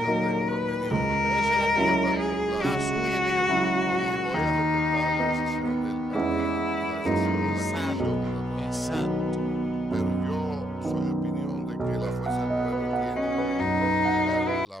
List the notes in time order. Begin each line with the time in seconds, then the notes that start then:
Already playing: A#2 F#3 A#3 D#4 A#4
0.07 F#3 A#3 D#4
0.48 B4
0.91 C#2 A#4
1.76 F#3 C#4 E4
2.19 G#4
2.62 C#3 F#4
3.49 F#3 C#4 E4
4.34 D#2 D#4
5.19 B3 D#4
5.64 B3
6.13 E2 E3 G#3 C#4 E4
7.05 F#2 E3 G#3 A#3 D#4
7.77 C#4
7.99 B1 B3
8.93 D#3 F#3 B3
9.91 F#2
10.85 D#3 F#3 B3
11.80 B1
12.02 B4
12.26 B3 F#5
12.50 D#5
12.73 B4
12.93 F#5
13.17 C#4 D#5
13.38 B4
13.59 F#2 D#4
13.81 B4
14.05 F#5
14.27 D#5
14.47 E4 B4